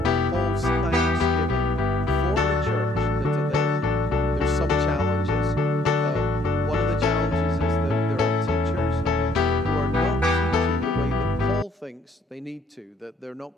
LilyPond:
<<
  \new Staff \with { instrumentName = "Grand piano" } { \time 4/4 \key d \major \tempo 4 = 103 << { <cis' a'>16 r2. r8. | r1 | r1 | r1 |
r1 | } \\ { <b e' g'>8 <b e' g'>8 <b e' g'>8 <b e' g'>8 <b e' g'>8 <b e' g'>8 <b e' g'>8 <b e' g'>8 | <d' fis' a'>8 <d' fis' a'>8 <d' fis' a'>8 <d' fis' a'>8 <d' fis' a'>8 <d' fis' a'>8 <d' fis' a'>8 <d' fis' a'>8 | <d' fis' a'>8 <d' fis' a'>8 <d' fis' a'>8 <d' fis' a'>8 <d' fis' a'>8 <d' fis' a'>8 <d' fis' a'>8 <d' fis' a'>8 | <cis' e' a'>8 <cis' e' a'>8 <cis' e' a'>8 <cis' e' a'>8 <cis' e' a'>8 <cis' e' a'>8 <cis' e' a'>8 <cis' e' a'>8 |
<b e' g'>8 <b e' g'>8 <b e' g'>8 <b e' g'>8 <b e' a'>8 <b e' g'>8 <b e' g'>8 <b e' g'>8 | } >> }
  \new Staff \with { instrumentName = "Horn section" } { \time 4/4 \key d \major r4 <e b g'>16 r16 <e b g'>8. r4. r16 | r1 | r1 | r1 |
r4 <e b g'>16 r16 <e b g'>8. r4. r16 | }
  \new Staff \with { instrumentName = "Tonewheel organ" } { \time 4/4 \key d \major e'1 | d'1~ | d'1 | cis'1 |
b1 | }
  \new Staff \with { instrumentName = "Tonewheel organ" } { \clef bass \time 4/4 \key d \major << { b1 | a1~ | a1~ | a1 |
g1 | } \\ { g1 | fis1~ | fis1 | e1~ |
e1 | } >> }
  \new Staff \with { instrumentName = "Fingered electric bass" } { \clef bass \time 4/4 \key d \major e,,8 g,,8 b,,8 e,8 e,8 b,,8 g,,8 cis,8 | d,8 a,8 a,,8 d8 d8 a,,8 c,8 cis,8 | d,8 fis,8 a,,8 d8 d8 a,,8 fis,,8 gis,,8 | a,,8 e,8 e,8 a,8 a,8 e,8 e,,8 ees,,8 |
e,,8 g,,8 b,,8 e,8 e,8 r16 b,,8 g,,16 gis,,8 | }
>>